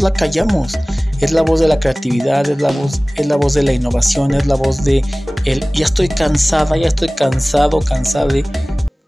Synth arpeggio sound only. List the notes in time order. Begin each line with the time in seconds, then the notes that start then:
0.15 G3
0.25 G3
0.49 G3
0.64 G3
0.88 G3
0.98 G3
1.23 G3
1.37 G3
1.62 G3
1.71 G3
1.96 G3
2.10 G3
2.35 G3
2.44 G3
2.69 F3
2.83 G3
2.93 G3
3.18 G3
3.32 G3
3.57 G3
3.66 G3
3.91 G3
4.05 G3
4.30 G3
4.40 G3
4.64 G3
4.79 G3
5.03 G3
5.13 G3
5.37 G3
5.52 G3
5.76 G3
5.86 G3
6.10 G3
6.25 G3
6.49 G3
6.59 G3
6.84 G3
6.98 G3
7.22 G3
7.32 G3
7.57 G3
7.71 G3
7.96 G3
8.06 G3
8.30 G3
8.45 G3
8.69 G3
8.79 G3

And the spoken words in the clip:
la callamos. Es la voz de la creatividad, es la voz, es la voz de la innovación, es la voz de el ya estoy cansada, ya estoy cansado, cansada de,